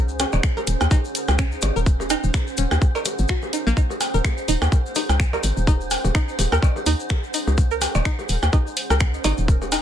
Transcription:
Already playing: fm bass C#2, ambient pad C#4 G#4 F#5, synth drone C5
0.09 maracas
0.20 synth pluck C#4, closed hi-hat, percussion blips, maracas
0.32 fm bass D#1, percussion blips, maracas
0.43 finger snap, kick, maracas
0.57 synth pluck A#4, percussion blips, maracas
0.67 fm bass D#1, closed hi-hat, maracas
0.81 fm bass D#2, percussion blips, maracas
0.91 synth pluck D#4, kick, percussion blips, maracas
1.05 maracas
1.15 closed hi-hat, maracas
1.28 fm bass C#2, percussion blips, maracas
1.39 synth pluck C#4, finger snap, kick, maracas
1.52 maracas
1.62 fm bass G#1, closed hi-hat, percussion blips, maracas
1.76 fm bass D#1, synth pluck A#4, maracas
1.86 kick, maracas
2.00 percussion blips, maracas
2.10 synth pluck D#4, closed hi-hat, percussion blips, maracas
2.24 fm bass D#1, maracas
2.34 finger snap, kick, percussion blips, maracas
2.47 maracas
2.57 fm bass D#1, synth pluck C#4, closed hi-hat, maracas
2.71 fm bass D#2, percussion blips, maracas
2.82 kick, maracas
2.95 synth pluck A#4, percussion blips, maracas
3.05 closed hi-hat, percussion blips, maracas
3.19 fm bass G#1, maracas
3.28 synth pluck F#4, finger snap, kick, maracas
3.42 percussion blips, maracas
3.53 synth pluck D#4, closed hi-hat, maracas
3.67 fm bass A#1, synth pluck A#3, maracas
3.77 synth pluck D#4, kick, maracas
3.90 percussion blips, maracas
4.01 open hi-hat, percussion blips, maracas
4.14 fm bass D#1, synth pluck A#4, maracas
4.24 finger snap, kick, percussion blips, maracas
4.38 maracas
4.48 fm bass D#1, synth pluck D#4, open hi-hat, maracas
4.62 fm bass D#2, percussion blips, maracas
4.72 kick, maracas
4.86 maracas
4.95 synth pluck D#4, open hi-hat, percussion blips, maracas
5.09 fm bass C#2, percussion blips, maracas
5.20 finger snap, kick, maracas
5.33 synth pluck A#4, percussion blips, maracas
5.43 fm bass G#1, open hi-hat, maracas
5.57 fm bass D#1, maracas
5.67 synth pluck D#4, kick, percussion blips, maracas
5.81 maracas
5.91 open hi-hat, percussion blips, maracas
6.05 fm bass D#1, percussion blips, maracas
6.15 synth pluck D#4, finger snap, kick, maracas
6.28 maracas
6.39 fm bass D#1, open hi-hat, percussion blips, maracas
6.52 fm bass D#2, synth pluck A#4, percussion blips, maracas
6.62 kick, percussion blips, maracas
6.76 percussion blips, maracas
6.86 fm bass D#2, synth pluck D#4, open hi-hat, maracas
7.00 maracas
7.10 finger snap, kick, percussion blips, maracas
7.24 maracas
7.34 synth pluck D#4, open hi-hat, maracas
7.47 fm bass C#2, percussion blips, maracas
7.58 kick, maracas
7.71 synth pluck A#4, maracas
7.81 open hi-hat, percussion blips, maracas
7.95 fm bass D#1, percussion blips, maracas
8.05 synth pluck D#4, finger snap, kick, maracas
8.19 percussion blips, maracas
8.29 fm bass D#1, open hi-hat, maracas
8.43 fm bass D#2, percussion blips, maracas
8.53 synth pluck D#4, kick, percussion blips, maracas
8.67 maracas
8.77 open hi-hat, maracas
8.90 fm bass C#2, synth pluck A#4, percussion blips, maracas
9.00 finger snap, kick, maracas
9.14 maracas
9.24 fm bass G#1, synth pluck D#4, open hi-hat, percussion blips, maracas
9.37 fm bass D#1, maracas
9.48 kick, maracas
9.62 percussion blips, maracas
9.72 synth pluck D#4, open hi-hat, percussion blips, maracas

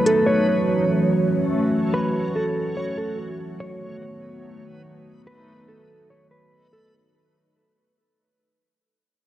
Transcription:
Already playing: analog synth pad D#3 F#3 A3 B3 F#4, synth texture A3 D#4 B4
0.06 clean electric guitar A4, closed hi-hat
0.26 analog synth pad E3 C#4 F#4, synth texture F#4 C#5, clean electric guitar C#5
1.94 clean electric guitar B4
2.36 clean electric guitar A4
2.77 clean electric guitar C#5
2.98 clean electric guitar A4
3.60 analog synth pad D#3 A3 B3, synth texture A3 D#4 B4, clean electric guitar C#5
5.27 clean electric guitar B4
5.68 clean electric guitar A4
6.10 clean electric guitar C#5
6.31 clean electric guitar B4
6.73 clean electric guitar A4

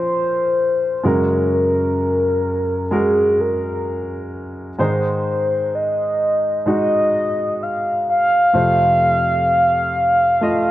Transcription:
Already playing: grand piano A#2 F3 C#4 A#4, soft synth lead C5
1.03 grand piano F#2 C#3 G#3 F#4 A#4, soft synth lead A#4
1.53 soft synth lead A#4
2.91 grand piano G#3 F#4 A#4, soft synth lead G#4
3.40 soft synth lead A#4
4.79 grand piano G#2 D#3 G#3 D#4 C5, soft synth lead C5
5.75 soft synth lead D#5
6.66 grand piano G#3 D#4 F#4, soft synth lead D#5
7.63 soft synth lead F5
8.10 soft synth lead F5
8.53 grand piano F2 C3 A3 F4 C5
10.41 grand piano A3 F4 D#5

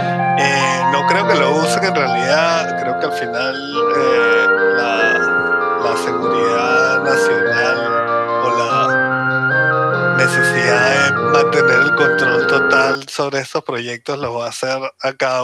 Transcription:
Already playing: harp G#3 F4
0.00 harp F3 C5, trombone F3, recorder F5, flute G#6, tambourine
0.19 recorder G5
0.40 recorder G#5, flute G#6
0.61 recorder C6, tambourine
0.81 recorder A#5, tambourine
1.03 tambourine
1.21 trombone A#2, harp A#3 F4 A#4, recorder D5, flute F6, tambourine
1.25 harp A#2
1.62 harp A#3 F4 A#4, recorder F5, flute F6
1.85 tambourine
2.05 recorder G5, tambourine
2.26 recorder D#5, tambourine
2.45 harp F2 C4 F4 G#4, recorder F5, flute G#6
2.49 trombone F2, tambourine
2.91 flute F6
3.12 flute G6, tambourine
3.32 flute F6, tambourine
3.53 flute G6, tambourine
3.72 trombone G2, harp A#3 D4 G4, recorder A#4, flute D6, tambourine
3.76 harp G2
4.16 flute F6
4.37 tambourine
4.54 harp A#3 D4 G4, recorder A#4, flute G6
4.58 tambourine
4.79 tambourine
4.97 trombone F2, harp F2 C4 F4 G#4, recorder G#4, flute G#6, tambourine
5.19 flute F6
5.60 flute D6, tambourine
5.81 recorder G#4, flute C6, tambourine
6.02 flute D#6, tambourine
6.19 trombone G2, harp A#3 D4 A#4, recorder A#4, flute D6, tambourine
6.23 harp G2
6.43 flute D#6
6.64 flute F6
6.84 tambourine
7.01 harp A#3 D4 A#4, recorder A#4, flute G6
7.05 tambourine
7.26 tambourine
7.43 trombone A#2, harp A#2 A#3 D4 D5, recorder D5, flute G#6, tambourine
7.66 flute F6
7.87 flute D#6
8.07 flute D6, tambourine
8.27 flute C6, tambourine
8.49 tambourine
8.68 trombone C3, harp C3 G4 C5, recorder C5, flute D#6, tambourine
8.89 flute G6
9.10 flute F6
9.30 tambourine
9.50 harp D#3, trombone D#3, recorder C5, flute G6, tambourine
9.71 flute D#6, tambourine
9.90 trombone F3, harp F3 G#3 F4 C5, recorder G#4, flute F6, tambourine
10.32 recorder G#4, flute G#6
10.53 flute A#6, tambourine
10.75 harp G#2, trombone G#2, recorder G#4, flute G#6, tambourine
10.96 flute F6, tambourine
11.13 trombone A#2, harp A#3 F4 A#4, flute D6, tambourine
11.17 harp A#2, recorder A#4
11.54 harp A#3 F4 A#4, flute F6
11.58 recorder A#4
11.78 tambourine
11.98 harp G2, trombone G2, flute G6, tambourine
12.19 tambourine
12.37 trombone F2, harp G#3 F4 C5, recorder G#4, flute F6, tambourine
12.41 harp F2

